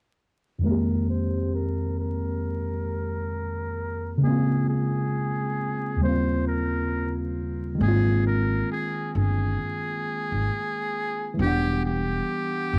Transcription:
0.58 synth keys F2 D#3
0.63 synth keys G#3 A#3, muted trumpet A#4
0.68 synth keys C4 G4
1.10 muted trumpet C5
1.55 muted trumpet A#4
1.99 muted trumpet A#4
4.17 synth keys C#3 G#3
4.24 synth keys A#3 C4, muted trumpet G#4
4.30 synth keys F4
4.69 muted trumpet G#4
5.96 synth keys D#2 C#3
6.01 synth keys G3 A#3, muted trumpet C5
6.06 synth keys C4 F4
6.47 muted trumpet A#4
7.75 synth keys D#3 G#3
7.81 upright bass G#1, synth keys A#3 C4, muted trumpet G#4
7.88 synth keys F4
8.27 muted trumpet A#4
8.72 muted trumpet G#4
9.15 upright bass G1, muted trumpet G#4
10.32 upright bass G#1
11.34 synth keys E3 G3
11.39 upright bass E1, synth keys B3, muted trumpet G4
11.43 synth keys D4 F#5
11.85 muted trumpet G4
12.73 upright bass G1

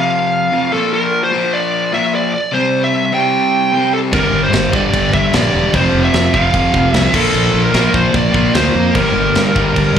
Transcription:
Already playing: overdriven electric guitar F2 C3 F3, lead electric guitar F5
0.51 overdriven electric guitar F2 C3 F3
0.72 overdriven electric guitar A#2 F3 A#3, lead electric guitar A4
0.93 lead electric guitar A#4
1.24 lead electric guitar C5
1.31 overdriven electric guitar A#2 F3 A#3
1.54 lead electric guitar D5
1.92 overdriven electric guitar A#2 F3 A#3, lead electric guitar E5
2.15 lead electric guitar D5
2.34 lead electric guitar D5
2.52 overdriven electric guitar C3 G3 C4, lead electric guitar C5
2.84 lead electric guitar E5
3.12 overdriven electric guitar C3 G3 C4, lead electric guitar G5
3.72 overdriven electric guitar C3 G3 C4
3.94 lead electric guitar A4
4.13 fingered electric bass G1, overdriven electric guitar G2 D3 G3, lead electric guitar A#4, kick, crash
4.33 fingered electric bass G1
4.43 lead electric guitar C5
4.53 fingered electric bass G1, snare, crash
4.72 fingered electric bass G1, overdriven electric guitar G2 D3 G3, lead electric guitar D5, kick
4.94 fingered electric bass G1, kick, crash
5.14 fingered electric bass G1, lead electric guitar E5, kick
5.32 fingered electric bass A#1, overdriven electric guitar G2 D3 G3, lead electric guitar D5, snare, crash
5.54 fingered electric bass E1
5.73 fingered electric bass F1, overdriven electric guitar F2 C3 F3, lead electric guitar C5, kick, crash
5.95 fingered electric bass F1
6.04 lead electric guitar E5
6.14 fingered electric bass F2, snare, crash
6.33 fingered electric bass F1, overdriven electric guitar F2 C3 F3, lead electric guitar F5, kick
6.54 fingered electric bass F1, kick, crash
6.74 fingered electric bass F1, kick
6.90 fingered electric bass C2, overdriven electric guitar F2, lead electric guitar E5, crash
6.95 overdriven electric guitar C3 F3, snare
7.13 fingered electric bass A#1, overdriven electric guitar A#2 F3 A#3, lead electric guitar A4, kick, crash
7.34 fingered electric bass A#1, crash
7.54 fingered electric bass A#1
7.65 lead electric guitar A#4
7.73 fingered electric bass A#1, overdriven electric guitar A#2 F3 A#3, snare, crash
7.94 fingered electric bass A#1, lead electric guitar C5, kick
8.14 fingered electric bass A#1, lead electric guitar D5, kick, crash
8.33 fingered electric bass A#1, overdriven electric guitar A#2 F3 A#3, kick
8.54 fingered electric bass D2, lead electric guitar C5, snare, crash
8.75 fingered electric bass F2
8.93 fingered electric bass G1, overdriven electric guitar G2 D3 G3, lead electric guitar A#4, kick, crash
9.16 fingered electric bass G1
9.35 fingered electric bass G2, snare, crash
9.55 fingered electric bass G1, overdriven electric guitar G2 D3 G3, kick
9.76 fingered electric bass G1, kick, crash

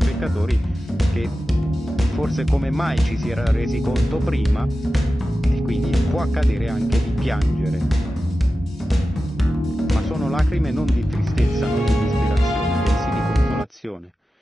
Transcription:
Already playing: tine electric piano D#3 G3 C#4 F4
0.00 fingered electric bass D#2, kick, snare, closed hi-hat, muted conga
0.14 muted conga, high conga
0.24 fingered electric bass F2, open hi-hat, low conga
0.40 closed hi-hat
0.49 kick, closed hi-hat, muted conga
0.64 fingered electric bass F2, muted conga
0.75 open hi-hat
0.88 fingered electric bass G2, closed hi-hat, high conga
1.00 fingered electric bass F2, kick, snare, closed hi-hat
1.24 fingered electric bass D2, open hi-hat, low conga
1.38 closed hi-hat
1.47 fingered electric bass D#2, tine electric piano D#3 G3 C#4 F4, kick, closed hi-hat, muted conga
1.63 muted conga
1.73 fingered electric bass D#2, open hi-hat
1.88 closed hi-hat, high conga
1.99 fingered electric bass G2, kick, snare, closed hi-hat, muted conga
2.13 high conga
2.23 fingered electric bass D#2, open hi-hat, low conga
2.37 closed hi-hat
2.48 kick, closed hi-hat
2.62 fingered electric bass D#2, muted conga
2.72 fingered electric bass D#3, open hi-hat
2.86 closed hi-hat, high conga
2.97 kick, snare, closed hi-hat
3.11 fingered electric bass D#2, muted conga
3.22 fingered electric bass G#1, open hi-hat, low conga
3.36 fingered electric bass A1, closed hi-hat
3.45 fingered electric bass A#1, tine electric piano C#3 A#3 C4 G4, kick, closed hi-hat
3.54 tine electric piano G#4
3.61 muted conga
3.71 open hi-hat
3.85 fingered electric bass G#1, closed hi-hat, high conga
3.96 fingered electric bass A#1, kick, snare, closed hi-hat, muted conga
4.11 high conga
4.20 fingered electric bass C#2, open hi-hat, low conga
4.34 closed hi-hat
4.45 kick, closed hi-hat, muted conga
4.59 fingered electric bass C#2, muted conga
4.70 open hi-hat
4.83 fingered electric bass D#2, closed hi-hat, high conga
4.94 fingered electric bass C#2, kick, snare, closed hi-hat, muted conga
5.19 fingered electric bass A1, open hi-hat, low conga
5.33 closed hi-hat
5.43 fingered electric bass A#1, tine electric piano C#3 A#3 C4 G#4, kick, closed hi-hat, muted conga
5.68 fingered electric bass A#1, open hi-hat
5.82 closed hi-hat, high conga
5.94 fingered electric bass F2, kick, snare, closed hi-hat, muted conga
6.08 muted conga, high conga
6.18 fingered electric bass C#2, open hi-hat, low conga
6.32 closed hi-hat
6.43 kick, closed hi-hat, muted conga
6.57 fingered electric bass A#1, muted conga
6.68 fingered electric bass A#2, open hi-hat
6.80 closed hi-hat, high conga
6.92 kick, snare, closed hi-hat
7.07 fingered electric bass A#1, muted conga
7.18 fingered electric bass C#2, open hi-hat, low conga
7.31 fingered electric bass D2, closed hi-hat
7.40 fingered electric bass D#2, tine electric piano D#3 F3 C#4 F4, kick, closed hi-hat
7.47 tine electric piano G3
7.66 open hi-hat
7.80 fingered electric bass C#2, closed hi-hat, high conga
7.91 fingered electric bass D#2, kick, snare, closed hi-hat
8.05 muted conga, high conga
8.16 fingered electric bass F2, open hi-hat, low conga
8.30 closed hi-hat
8.41 kick, closed hi-hat, muted conga
8.55 fingered electric bass F2
8.66 open hi-hat
8.79 fingered electric bass G2, closed hi-hat, high conga
8.90 fingered electric bass F2, kick, snare, closed hi-hat, muted conga
9.15 fingered electric bass D2, open hi-hat, low conga
9.29 closed hi-hat
9.38 fingered electric bass D#2, tine electric piano D#3 G3 C#4 D#4, kick, closed hi-hat, muted conga
9.47 tine electric piano F4
9.54 muted conga
9.64 fingered electric bass D#2, open hi-hat
9.79 closed hi-hat, high conga
9.90 fingered electric bass G2, kick, snare, closed hi-hat
10.04 muted conga, high conga
10.14 fingered electric bass D#2, open hi-hat, low conga
10.29 closed hi-hat
10.39 kick, closed hi-hat
10.53 fingered electric bass C#2, muted conga
10.64 fingered electric bass A#2, open hi-hat
10.77 fingered electric bass A#1, closed hi-hat, high conga
10.88 kick, high tom, muted conga
11.02 fingered electric bass G1, muted conga
11.13 fingered electric bass G#1, mid tom, low conga
11.27 fingered electric bass A1, floor tom
11.36 fingered electric bass A#1, tine electric piano C#3 A#3 C#4 G4, tonewheel organ C#3 G#3 A#3, kick, crash
11.45 tine electric piano G#4
11.62 string section F4 F5, open hi-hat
11.75 fingered electric bass A#2, string section C#4 C#5, closed hi-hat, high conga
11.88 fingered electric bass G#2, kick, snare, closed hi-hat
12.02 muted conga, high conga
12.12 fingered electric bass C#2, string section C#4 C#5, open hi-hat, low conga
12.26 closed hi-hat
12.36 horn section F3 C#4 G#4, string section F4 F5, kick, closed hi-hat, muted conga
12.50 muted conga
12.62 fingered electric bass F2, open hi-hat
12.75 closed hi-hat, high conga
12.86 kick, snare, closed hi-hat
13.00 muted conga
13.11 fingered electric bass A1, open hi-hat, low conga
13.25 closed hi-hat
13.34 fingered electric bass A#1, tine electric piano C#3 A#3 C4 G#4, kick, closed hi-hat, muted conga
13.50 muted conga
13.60 open hi-hat

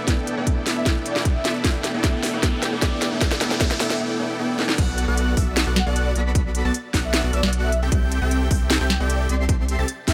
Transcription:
Already playing: grand piano A3 B3 D4 E4, riser
0.07 grand piano A3 B3 D4 E4, supersaw synth B3 E4 A4 G5, kick, snare, closed hi-hat
0.27 closed hi-hat
0.35 grand piano A3 B3 D4 E4, supersaw synth B3 E4 A4 D5 G5
0.47 kick, closed hi-hat
0.66 supersaw synth B3 E4 A4 D5 E5, snare, open hi-hat
0.77 soft synth lead E5
0.85 grand piano A3 B3 D4 E4, supersaw synth B3 E4 A4 D5 G5, kick, snare, closed hi-hat
1.06 soft synth lead D5, closed hi-hat
1.14 grand piano A3 B3 D4 E4, supersaw synth B3 E4 A4 D5 G5, snare
1.25 kick, closed hi-hat
1.35 soft synth lead E5
1.45 supersaw synth B3 E4 A4 D5 E5, snare, closed hi-hat
1.63 grand piano A3 B3 D4 E4, supersaw synth B3 E4 A4 D5 G5, kick, snare, closed hi-hat
1.84 snare, closed hi-hat
1.92 grand piano A3 B3 D4, supersaw synth B3 E4 A4 D5 G5
1.96 grand piano E4
2.03 grand piano A3 B3 D4 E4, supersaw synth B3 E4 D5 G5, kick, snare, closed hi-hat
2.23 snare, open hi-hat
2.32 grand piano A3 B3 D4, supersaw synth B3 E4 A4 D5 G5
2.36 grand piano E4
2.42 grand piano A3 B3 D4 E4, supersaw synth B3 A4 G5, kick, snare, closed hi-hat
2.62 soft synth lead G5, snare, closed hi-hat
2.71 grand piano A3 B3 D4 E4, supersaw synth B3 E4 A4 D5 G5, soft synth lead D5
2.81 grand piano A3 B3 D4 E4, supersaw synth D5, kick, snare, closed hi-hat
3.02 snare, closed hi-hat
3.10 grand piano A3 B3 D4, supersaw synth B3 E4 A4 D5 G5
3.14 grand piano E4
3.20 grand piano A3 B3 D4 E4, kick, snare, closed hi-hat
3.31 snare
3.40 grand piano A3 B3 D4 E4, supersaw synth B3 E4 A4 D5 G5, snare, closed hi-hat
3.51 snare
3.59 grand piano A3 B3 D4 E4, supersaw synth B3 D5, kick, snare, closed hi-hat
3.71 snare
3.79 grand piano A3 B3 D4 E4, supersaw synth B3 E4 A4 D5 G5, soft synth lead E5, snare, open hi-hat
3.90 soft synth lead E5, snare
4.00 supersaw synth B3 E4 A4 D5 G5
4.19 supersaw synth B3 E4 A4 D5 G5
4.39 supersaw synth B3 E4 A4 D5 G5
4.59 supersaw synth B3 E4 A4 D5 G5, snare
4.69 snare
4.78 sub bass B1, supersaw synth B3 F#4 A4 D5 F#5, digital synth lead F#6, kick, closed hi-hat, crash
4.98 closed hi-hat
5.08 sub bass B1, supersaw synth B3 F#4 A4 D5 F#5, digital synth lead F#6
5.17 closed hi-hat
5.37 sub bass B1, supersaw synth B3 F#4 A4 D5 E5, digital synth lead E6, kick, open hi-hat
5.57 snare, closed hi-hat
5.67 sub bass B1, supersaw synth B3 F#4 A4 D5 F#5, digital synth lead F#6
5.76 soft synth lead F#5, snare, closed hi-hat
5.86 sub bass B1, supersaw synth B3 F#4 A4 D5 F#5, soft synth lead D5, digital synth lead F#6
5.96 closed hi-hat
6.15 sub bass B1, supersaw synth B3 F#4 A4 D5 B5, digital synth lead B6, closed hi-hat
6.35 kick, closed hi-hat
6.55 closed hi-hat
6.65 sub bass B1, supersaw synth B3 F#4 A4 D5 A5, digital synth lead A6
6.74 closed hi-hat
6.94 sub bass B1, supersaw synth B3 F#4 A4 D5 F#5, digital synth lead F#6, kick, snare, open hi-hat
7.04 soft synth lead E5
7.14 snare, closed hi-hat
7.24 sub bass B1, supersaw synth B3 F#4 A4 D5 F#5, digital synth lead F#6
7.33 sub bass B1, supersaw synth B3 F#4 A4 D5 E5, soft synth lead D5, digital synth lead E6, closed hi-hat
7.43 sub bass B1, supersaw synth B3 F#4 A4 D5 F#5, digital synth lead F#6, snare
7.53 closed hi-hat
7.63 soft synth lead E5
7.72 closed hi-hat
7.82 sub bass C2, supersaw synth C4 G4 A4 E5 G5, digital synth lead G6
7.92 sub bass C2, supersaw synth C4 G4 A4 E5 G5, digital synth lead G6, kick, closed hi-hat
8.12 closed hi-hat
8.22 sub bass C2, supersaw synth C4 G4 A4 E5 G5, digital synth lead G6
8.31 closed hi-hat
8.51 sub bass C2, supersaw synth C4, digital synth lead G6, kick, open hi-hat
8.70 snare, closed hi-hat
8.80 sub bass C2, supersaw synth C4 G4 A4 E5 G5, digital synth lead G6
8.90 soft synth lead G5, snare, closed hi-hat
9.00 sub bass C2, supersaw synth C4 G4 A4 E5 G5, soft synth lead D5, digital synth lead G6
9.10 closed hi-hat
9.29 sub bass C2, supersaw synth C4 G4 A4 E5 C6, digital synth lead C7, closed hi-hat
9.49 kick, closed hi-hat
9.68 closed hi-hat
9.79 sub bass C2, supersaw synth C4 G4 A4 E5 A5, digital synth lead A6
9.88 closed hi-hat
10.08 sub bass C2, supersaw synth C4 G4 A4 E5 G5, soft synth lead E5, digital synth lead G6, kick, snare, open hi-hat

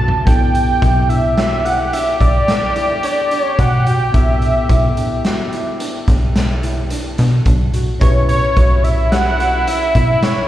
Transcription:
Already playing: analog synth bass B1, tine electric piano C#4 E4 F#4, analog synth lead A5
0.00 felt piano F#4
0.08 floor tom
0.25 analog synth bass B1, tine electric piano B3 E4 A4, felt piano D4, trombone G4, analog synth lead G5, kick, closed hi-hat
0.55 closed hi-hat
0.82 analog synth bass B1, felt piano E4, kick, closed hi-hat
1.09 felt piano D4, analog synth lead E5, closed hi-hat
1.37 felt piano F#4, analog synth lead E5, snare, closed hi-hat
1.65 felt piano E4, analog synth lead F#5, closed hi-hat
1.93 felt piano D4, analog synth lead E5, closed hi-hat
2.20 analog synth bass B1, felt piano D4, analog synth lead D5, kick, closed hi-hat
2.48 snare, closed hi-hat
2.76 felt piano E4, closed hi-hat
3.03 felt piano D4, analog synth lead D5, closed hi-hat
3.31 felt piano D4, closed hi-hat
3.41 analog synth lead C#5
3.59 analog synth bass B2, felt piano D4, analog synth lead F#5, kick, closed hi-hat
3.86 felt piano F#4, analog synth lead G5, closed hi-hat
4.12 analog synth bass B1, tine electric piano B3 E4 A4, felt piano D4, analog synth lead E5, kick, closed hi-hat
4.42 closed hi-hat
4.69 analog synth bass B1, felt piano E4, kick, closed hi-hat
4.97 felt piano D4, closed hi-hat
5.25 felt piano F#4, snare, closed hi-hat
5.53 felt piano E4, closed hi-hat
5.80 felt piano D4, closed hi-hat
6.07 analog synth bass B1, felt piano D4, kick, snare, closed hi-hat
6.36 snare, closed hi-hat
6.63 felt piano E4, closed hi-hat
6.90 felt piano D4, closed hi-hat
7.18 analog synth bass B2, felt piano D4, snare, closed hi-hat
7.46 analog synth bass B1, felt piano D4, kick, closed hi-hat
7.74 felt piano F#4, closed hi-hat
8.00 analog synth bass B1, tine electric piano C#4 G4 B4, trombone E4, felt piano E4, analog synth lead C#5, kick, closed hi-hat
8.29 analog synth lead C#5, closed hi-hat
8.57 analog synth bass B1, felt piano F#4, kick, closed hi-hat
8.84 felt piano E4, analog synth lead E5, closed hi-hat
9.12 felt piano G4, analog synth lead F#5, snare, closed hi-hat
9.40 felt piano F#4, closed hi-hat
9.67 felt piano E4, analog synth lead E5, closed hi-hat
9.95 analog synth bass B1, felt piano E4, kick, closed hi-hat
10.23 analog synth lead C#5, snare, closed hi-hat

